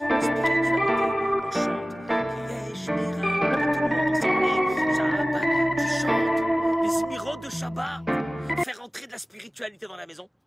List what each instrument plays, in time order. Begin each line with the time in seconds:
Already playing: tonewheel organ G1 D4
0.10 hollow-body jazz guitar A#3 E4 A4, tonewheel organ C4
0.21 tonewheel organ C2 D4, hollow-body jazz guitar A#3 E4 A4
0.44 tonewheel organ E4
0.77 tonewheel organ G4
0.88 tonewheel organ G1, hollow-body jazz guitar A#3 E4 A4
1.43 tonewheel organ G1
1.55 tonewheel organ G1, hollow-body jazz guitar F3 A#3 D4
2.08 tonewheel organ G1, hollow-body jazz guitar A#3 E4 A4
2.20 tonewheel organ C2
2.74 tonewheel organ F#2
2.87 tonewheel organ F2, hollow-body jazz guitar D#3 A3 D4
3.23 tonewheel organ G4
3.41 tonewheel organ F2, hollow-body jazz guitar D#3 A3 D4
3.51 tonewheel organ C2 C4
3.57 tonewheel organ D4
3.91 tonewheel organ D#4
4.21 tonewheel organ F#1 F#4, hollow-body jazz guitar D#3 A3 C4
4.54 tonewheel organ F1
4.77 tonewheel organ D#4
4.87 tonewheel organ C2
5.11 tonewheel organ D4
5.42 tonewheel organ C2 E4
5.55 tonewheel organ C2
5.77 tonewheel organ D4
6.08 hollow-body jazz guitar A#3 E4 A4, tonewheel organ E4
6.21 tonewheel organ G1
6.73 tonewheel organ G1
6.86 tonewheel organ A1
7.53 tonewheel organ E2
7.87 tonewheel organ E2
8.07 hollow-body jazz guitar D3 A3 C4 F4
8.20 tonewheel organ D2
8.50 tonewheel organ E4
8.58 tonewheel organ F4